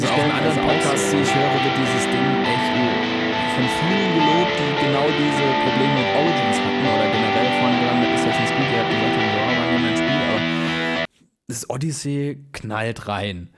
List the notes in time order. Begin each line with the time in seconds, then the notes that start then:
Already playing: G4
0.10 B3 D4 G4
0.68 G3 B3 E4 G4
1.27 G3 B3 E4 G4
1.56 G3 B3 E4 G4
1.85 G3 B3 E4 G4
2.44 B3 E4 A4
2.74 B3 E4 A4
3.03 B3 E4 A4
3.32 B3 E4 A4
3.61 B3 E4 A4
3.90 B3 E4 A4
4.19 F3 A3 D4 A4
4.47 F3 A3 D4 A4
4.76 F3 A3 D4 A4
5.06 F3 A3 D4 A4
5.37 F3 A3 D4 A4
5.66 F3 A3 D4 A4
5.96 B3 D4 G4
6.26 B3 D4 G4
6.55 B3 D4 G4
6.84 B3 D4 G4
7.13 B3 D4 G4
7.43 B3 D4 G4
7.72 E3 B3 E4 G4
8.01 E3 B3 E4 G4
8.30 E3 B3 E4 G4
8.60 E3 B3 E4 G4
8.90 E3 B3 E4 G4
9.19 E3 B3 E4 G4
9.48 E3 B3 E4
9.77 E3 B3 E4
10.07 E3 B3 E4
10.37 E3 B3 E4
10.67 E3 B3 E4
10.95 E3 B3 E4